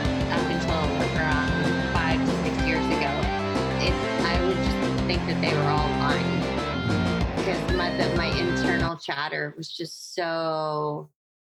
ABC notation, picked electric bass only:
X:1
M:4/4
L:1/8
Q:1/4=188
K:C
V:1 name="Picked electric bass" clef=bass
F,,, F,,, D,, C,, F,, F,, C,, D,, | F,,, F,,, F,,, C,, F,,, F,, D,, C,, | C,,2 D,,2 G,,2 C,,2 | G,, A,, C,, F,, C,, G,, C,, C,, |
F,,,2 G,,,2 C,,2 F,,,2 | C,, D,, F,,, _B,,,2 F,,, A,,,2 | C,, C,, C,, C,, A,,, C,, C,, C, |]